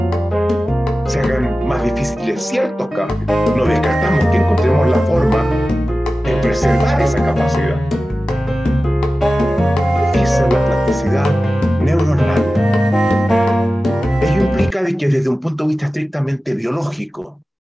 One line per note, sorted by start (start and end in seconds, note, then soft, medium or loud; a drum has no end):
0.00 0.62 F2 medium
0.00 0.24 F3 medium
0.00 0.14 F#3 medium
0.00 0.24 F4 medium
0.00 0.25 F5 medium
0.12 0.31 G3 medium
0.12 high bongo medium
0.12 high conga soft
0.31 0.69 G#3 loud
0.31 0.62 G#3 medium
0.31 0.62 G#4 medium
0.31 0.62 C5 medium
0.31 high conga soft
0.49 high bongo soft
0.49 high conga medium
0.68 1.20 C2 medium
0.68 0.98 F3 medium
0.68 1.24 A#3 medium
0.68 0.99 F4 medium
0.68 0.99 F5 medium
0.68 high bongo soft
0.68 high conga soft
0.87 high bongo medium
0.87 high conga soft
1.05 1.36 G#3 medium
1.05 1.36 G#4 medium
1.05 1.36 C5 medium
1.05 high bongo soft
1.05 high conga soft
1.24 2.11 A#1 medium
1.24 high bongo medium
1.24 low bongo medium
1.24 high conga medium
1.42 1.58 F3 medium
1.42 1.77 G#3 medium
1.42 1.58 F4 medium
1.42 1.58 F5 medium
1.42 high bongo soft
1.61 1.76 F3 medium
1.61 1.76 F4 medium
1.61 1.76 F5 medium
1.79 2.14 G3 medium
1.79 2.10 A#3 medium
1.79 2.10 F4 medium
1.79 2.10 A#4 medium
2.16 2.32 D#3 medium
2.16 2.34 F3 medium
2.16 2.32 D#4 medium
2.16 2.32 D#5 medium
2.35 2.51 G3 medium
2.35 2.87 G3 medium
2.35 2.51 G4 medium
2.35 2.51 A#4 medium
2.53 2.84 G3 medium
2.53 2.84 G4 medium
2.53 2.84 A#4 medium
2.91 3.06 D#3 medium
2.91 3.06 D#4 medium
2.91 3.07 D#5 medium
3.09 3.61 G#1 loud
3.09 high bongo medium
3.09 high conga soft
3.28 3.43 D#3 medium
3.28 3.68 G#3 loud
3.28 3.43 D#4 medium
3.28 3.67 C5 medium
3.28 3.44 D#5 medium
3.28 high conga soft
3.46 3.62 G3 medium
3.46 3.62 G4 medium
3.46 3.62 G#4 medium
3.46 high bongo medium
3.46 high conga medium
3.65 4.17 D#2 medium
3.65 3.96 D#3 medium
3.65 3.84 A#3 loud
3.65 3.96 D#4 medium
3.65 3.83 C#5 medium
3.65 3.96 D#5 medium
3.65 high bongo soft
3.65 high conga soft
3.65 low conga medium
3.84 4.23 C4 loud
3.84 4.21 D#5 medium
3.84 high bongo medium
3.84 high conga soft
4.02 4.32 G#3 medium
4.02 4.32 G4 medium
4.02 4.33 G#4 medium
4.02 high bongo soft
4.02 high conga soft
4.21 5.08 F2 medium
4.21 4.58 A#3 loud
4.21 4.58 D#5 medium
4.21 high bongo soft
4.21 low bongo medium
4.21 high conga medium
4.39 4.54 D#3 medium
4.39 4.54 D#4 medium
4.39 4.54 D#5 medium
4.39 high bongo soft
4.57 4.88 D#3 medium
4.57 5.10 A3 loud
4.57 4.88 D#4 medium
4.57 5.10 C5 medium
4.57 4.88 D#5 medium
4.57 high bongo medium
4.76 high conga soft
4.95 5.25 A3 medium
4.95 5.25 A4 medium
4.95 5.26 C5 medium
4.95 high bongo medium
4.95 high conga medium
5.14 5.65 C2 medium
5.14 5.66 F3 medium
5.14 5.66 A4 medium
5.14 high bongo soft
5.14 high conga soft
5.32 5.47 D#3 medium
5.32 5.47 D#4 medium
5.32 5.48 D#5 medium
5.32 high bongo medium
5.32 high conga soft
5.51 5.81 D#3 medium
5.51 5.81 D#4 medium
5.51 5.81 D#5 medium
5.51 high bongo soft
5.51 high conga soft
5.69 6.56 A#1 medium
5.69 high bongo soft
5.69 low bongo medium
5.69 high conga medium
5.88 6.18 F3 medium
5.88 6.18 F4 medium
5.88 6.19 G#4 medium
5.88 high bongo soft
5.88 high conga soft
6.06 high bongo medium
6.06 high conga soft
6.24 6.40 C#3 loud
6.24 6.60 G#3 medium
6.24 6.40 C#4 medium
6.24 6.60 C5 medium
6.24 6.40 C#5 medium
6.24 high conga soft
6.43 6.58 F3 medium
6.43 6.58 F4 medium
6.43 6.59 G#4 medium
6.43 high bongo medium
6.43 high conga medium
6.62 7.14 C#2 medium
6.62 6.92 C#3 medium
6.62 6.92 A#3 medium
6.62 6.97 C4 medium
6.62 6.92 C5 medium
6.62 6.96 F5 medium
6.62 high bongo soft
6.62 high conga soft
6.62 low conga medium
6.80 high bongo medium
6.80 high conga soft
6.99 7.29 F3 medium
6.99 7.08 C#4 loud
6.99 7.29 F4 medium
6.99 7.29 G#4 medium
6.99 7.05 F5 medium
6.99 high bongo soft
6.99 high conga soft
7.17 8.04 D#2 medium
7.17 7.35 C4 medium
7.17 7.35 F5 medium
7.17 high bongo soft
7.17 low bongo medium
7.17 high conga medium
7.36 7.51 C#3 medium
7.36 7.71 A#3 medium
7.36 7.51 C#4 medium
7.36 7.70 C#5 medium
7.36 7.51 C#5 medium
7.36 high bongo soft
7.36 high conga medium
7.54 7.85 C#3 medium
7.54 7.85 C#4 medium
7.54 7.85 C#5 medium
7.54 high bongo medium
7.54 high conga soft
7.73 high conga soft
7.91 8.22 F#3 medium
7.91 8.22 F#4 medium
7.91 8.22 A#4 medium
7.91 high bongo medium
7.91 high conga medium
8.10 8.62 G#1 loud
8.10 high bongo soft
8.10 high conga soft
8.28 8.44 C3 medium
8.28 8.44 C4 medium
8.28 8.44 C5 medium
8.28 high bongo medium
8.28 high conga soft
8.47 8.77 C3 medium
8.47 8.78 C4 medium
8.47 8.78 C5 medium
8.47 high bongo soft
8.47 high conga soft
8.65 9.52 C#2 medium
8.65 high bongo soft
8.65 low bongo medium
8.65 high conga medium
8.84 9.14 F3 medium
8.84 9.14 F4 medium
8.84 9.15 G#4 medium
8.84 high bongo soft
8.84 high conga soft
9.03 high bongo medium
9.03 high conga soft
9.21 9.36 C#3 medium
9.21 9.60 G#3 loud
9.21 9.36 C#4 medium
9.21 9.36 C#5 medium
9.21 9.59 C#5 medium
9.21 high conga soft
9.39 9.55 F3 medium
9.39 9.55 F4 medium
9.39 9.55 G#4 medium
9.39 high bongo medium
9.39 high conga medium
9.57 10.10 F2 medium
9.57 9.88 C#3 medium
9.57 9.77 A#3 medium
9.57 9.88 C#4 medium
9.57 9.89 C#5 medium
9.57 9.76 C#5 medium
9.57 high bongo soft
9.57 high conga soft
9.57 low conga medium
9.77 10.16 C4 loud
9.77 10.15 F5 medium
9.77 high bongo medium
9.77 high conga soft
9.77 low conga medium
9.95 10.26 F3 medium
9.95 10.26 F4 medium
9.95 10.26 G#4 medium
9.95 high bongo soft
9.95 high conga soft
10.14 11.01 C2 medium
10.14 10.51 A#3 medium
10.14 10.51 C#5 medium
10.14 high bongo soft
10.14 low bongo medium
10.14 high conga medium
10.32 10.48 C3 medium
10.32 10.48 C4 medium
10.32 10.48 C5 medium
10.32 high bongo soft
10.50 10.81 C3 medium
10.50 11.09 G3 medium
10.50 10.82 C4 medium
10.50 11.09 A#4 medium
10.50 10.82 C5 medium
10.50 high bongo medium
10.50 high conga soft
10.69 high conga soft
10.88 11.18 E3 medium
10.88 11.18 E4 medium
10.88 11.19 G4 medium
10.88 high bongo medium
10.88 high conga medium
11.06 11.58 G2 medium
11.06 11.63 E3 medium
11.06 11.62 G4 medium
11.06 high bongo soft
11.06 high conga soft
11.25 11.40 C3 medium
11.25 11.40 C4 medium
11.25 11.40 C5 medium
11.25 high bongo medium
11.25 high conga soft
11.43 11.74 C3 medium
11.43 11.74 C4 medium
11.43 11.74 C5 medium
11.43 high bongo soft
11.43 high conga soft
11.62 12.49 F2 medium
11.62 high bongo soft
11.62 low bongo medium
11.62 high conga medium
11.80 12.11 D#3 medium
11.80 12.11 D#4 medium
11.80 12.11 F4 medium
11.80 high bongo soft
11.80 high conga soft
11.99 high bongo medium
11.99 high conga soft
12.18 12.33 C3 medium
12.18 12.58 G#3 loud
12.18 12.33 C4 medium
12.18 12.33 C5 medium
12.18 12.58 C5 medium
12.18 high conga soft
12.36 12.52 D#3 medium
12.36 12.52 D#4 medium
12.36 12.52 F4 medium
12.36 high bongo medium
12.36 high conga loud
12.55 13.07 G#2 medium
12.55 12.85 C3 medium
12.55 12.92 A#3 loud
12.55 12.85 C4 medium
12.55 12.86 C5 medium
12.55 12.92 D#5 medium
12.55 high bongo soft
12.55 high conga soft
12.55 low conga medium
12.74 high bongo medium
12.74 high conga soft
12.92 13.22 D#3 medium
12.92 13.27 C4 loud
12.92 13.22 D#4 medium
12.92 13.22 F4 medium
12.92 13.27 D#5 medium
12.92 high bongo soft
12.92 high conga soft
13.11 13.97 G2 medium
13.11 high bongo soft
13.11 low bongo medium
13.11 high conga medium
13.28 13.44 A#2 medium
13.28 13.44 A#3 medium
13.28 13.64 A#3 loud
13.28 13.44 A#4 medium
13.28 13.64 C#5 medium
13.28 high bongo soft
13.28 high conga medium
13.47 13.78 A#2 medium
13.47 13.78 A#3 medium
13.47 13.78 A#4 medium
13.47 high bongo medium
13.47 high conga soft
13.66 high conga soft
13.84 14.15 C#3 medium
13.84 14.04 G3 medium
13.84 14.15 C#4 medium
13.84 14.15 F4 medium
13.84 14.05 A#4 medium
13.84 high bongo medium
13.84 high conga medium
14.03 14.55 C2 medium
14.03 14.59 C4 loud
14.03 14.59 E5 medium
14.03 high bongo medium
14.03 high conga soft
14.21 14.37 C3 medium
14.21 14.37 C4 medium
14.21 14.37 C5 medium
14.21 high bongo medium
14.21 high conga soft
14.40 14.70 C3 medium
14.40 14.70 C4 medium
14.40 14.70 C5 medium
14.40 high conga medium
14.52 high conga medium
14.59 14.70 F2 medium
14.59 low bongo medium
14.65 low conga medium